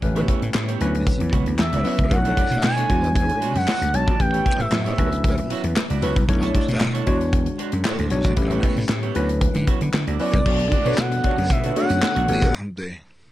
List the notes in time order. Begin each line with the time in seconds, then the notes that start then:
0.02 A1 A3 C#4 G4 B4, muted clean electric guitar stroke, kick, closed hi-hat
0.16 B3 E4 G4 C#5, closed hi-hat
0.28 B3 E4 G4 C#5, kick, closed hi-hat
0.42 A2, muted clean electric guitar stroke, closed hi-hat
0.54 A2, muted clean electric guitar stroke, snare, clap
0.68 B3 E4 G4 C#5, closed hi-hat
0.80 D2 F#3 B3 C#4 E4 F#4 B4 C#5, closed hi-hat
0.94 muted clean electric guitar stroke, closed hi-hat
1.07 kick, closed hi-hat
1.20 E2, muted clean electric guitar stroke, closed hi-hat
1.32 C#2 B3 E4 F#4 C#5, kick, closed hi-hat
1.46 D2, muted clean electric guitar stroke, closed hi-hat
1.59 E2 E5, snare, clap
1.72 C#2 B3 E4 F#4 D5, closed hi-hat
1.84 F#3 B3 C#4 E4 F#4 B4 C#5, open hi-hat
1.99 C#2, kick, closed hi-hat
2.11 B1 A3 D4 E4 C#5 F#5, muted clean electric guitar stroke, kick, closed hi-hat
2.24 D4 E4 A4 C#5, closed hi-hat
2.36 D4 E4 A4 D5, kick, closed hi-hat
2.50 B2, muted clean electric guitar stroke, closed hi-hat
2.63 B2 G#5, snare, clap
2.76 D4 E4 A4 C#5, closed hi-hat
2.88 E2 G#3 D4 F#4 C#5, kick, closed hi-hat
3.02 muted clean electric guitar stroke, closed hi-hat
3.15 G#5, kick, closed hi-hat
3.29 muted clean electric guitar stroke, closed hi-hat
3.41 G#3 D4 F#4 C#5, closed hi-hat
3.55 F#2 F#5, muted clean electric guitar stroke, closed hi-hat
3.67 G#3 D4 F#4 C#5, snare, clap
3.80 D2, muted clean electric guitar stroke, closed hi-hat
3.93 B1 G#3 D4 F#4 C#5 A5, muted clean electric guitar stroke, closed hi-hat
4.07 A#1 G#3 D4 F#4 D5, kick, closed hi-hat
4.19 A1 A3 C#4 G4 B4 G5, muted clean electric guitar stroke, kick, closed hi-hat
4.33 B3 E4 G4 C#5, closed hi-hat
4.45 B3 E4 G4 C#5, kick, closed hi-hat
4.59 A2 E5, muted clean electric guitar stroke, closed hi-hat
4.71 A2, muted clean electric guitar stroke, snare, clap
4.85 B3 E4 G4 C#5, closed hi-hat
4.97 D2 F#3 B3 C#4 E4 F#4 B4 C#5, kick, closed hi-hat
5.11 muted clean electric guitar stroke, closed hi-hat
5.24 kick, closed hi-hat
5.37 muted clean electric guitar stroke, closed hi-hat
5.50 B3 E4 F#4 C#5, closed hi-hat
5.64 E2, muted clean electric guitar stroke, closed hi-hat
5.76 muted clean electric guitar stroke, snare, clap
5.90 C#2 B3 E4 F#4 D5, closed hi-hat
6.02 C#2 F#3 B3 C#4 E4 F#4 B4 C#5, closed hi-hat
6.16 C2, muted clean electric guitar stroke, kick, closed hi-hat
6.28 B1 A3 D4 E4 C#5, kick, closed hi-hat
6.42 D4 E4 A4 C#5, closed hi-hat
6.54 D4 E4 A4 D5, kick, closed hi-hat
6.68 B2, muted clean electric guitar stroke, closed hi-hat
6.80 B2, muted clean electric guitar stroke, snare, clap
6.94 D4 E4 A4 C#5, closed hi-hat
7.06 E2 G#3 D4 F#4 C#5, kick, closed hi-hat
7.20 muted clean electric guitar stroke, closed hi-hat
7.33 kick, closed hi-hat
7.46 muted clean electric guitar stroke, closed hi-hat
7.58 G#3 D4 F#4 C#5, closed hi-hat
7.72 F#2, muted clean electric guitar stroke, closed hi-hat
7.84 G#3 D4 F#4 C#5, snare, clap
7.98 D2, muted clean electric guitar stroke, closed hi-hat
8.10 B1 G#3 D4 F#4 C#5, muted clean electric guitar stroke, closed hi-hat
8.24 A#1 G#3 D4 F#4 D5, kick, closed hi-hat
8.36 A1 A3 C#4 G4 B4, muted clean electric guitar stroke, kick, closed hi-hat
8.50 B3 E4 G4 C#5, closed hi-hat
8.62 B3 E4 G4 C#5, kick, closed hi-hat
8.76 A2, muted clean electric guitar stroke, closed hi-hat
8.89 A2, muted clean electric guitar stroke, snare, clap
9.03 B3 E4 G4 C#5, closed hi-hat
9.15 D2 F#3 B3 C#4 E4 F#4 B4 C#5, closed hi-hat
9.29 muted clean electric guitar stroke, closed hi-hat
9.41 kick, closed hi-hat
9.55 D3, muted clean electric guitar stroke, closed hi-hat
9.67 B3 E4 F#4 C#5, kick, closed hi-hat
9.81 D3, muted clean electric guitar stroke, closed hi-hat
9.94 D3, muted clean electric guitar stroke, snare, clap
10.07 D2 B3 E4 F#4 D5, closed hi-hat
10.19 F#3 B3 C#4 E4 F#4 B4 C#5 D5, open hi-hat
10.33 C2, muted clean electric guitar stroke, kick, closed hi-hat
10.46 B1 D3 A3 B3 D4 F#4 A4 C#5 D5, kick, crash
10.59 muted clean electric guitar stroke, closed hi-hat
10.72 A3 D4 F#4 D5, kick, closed hi-hat
10.85 B2 A3 B3 D4 F#4 A4 B4 C#5 D5, closed hi-hat
10.97 B2 F#5, muted clean electric guitar stroke, snare, clap
11.11 muted clean electric guitar stroke, closed hi-hat
11.23 A3 D4 F#4 A4 C#5 D5, kick, closed hi-hat
11.37 F#2, muted clean electric guitar stroke, closed hi-hat
11.50 B2 E5, muted clean electric guitar stroke, kick, closed hi-hat
11.63 A3 D4 F#4 B4 C#5, closed hi-hat
11.76 A3 B3 D4 F#4 A4 C#5 F#5, closed hi-hat
11.90 F#2, muted clean electric guitar stroke, closed hi-hat
12.02 muted clean electric guitar stroke, snare, clap
12.15 B1 A3 D4 F#4 C#5, closed hi-hat
12.28 A1 C#3 G3 B3 F#4 G4 A4 C#5, muted clean electric guitar stroke, closed hi-hat
12.41 A#1, muted clean electric guitar stroke, kick, closed hi-hat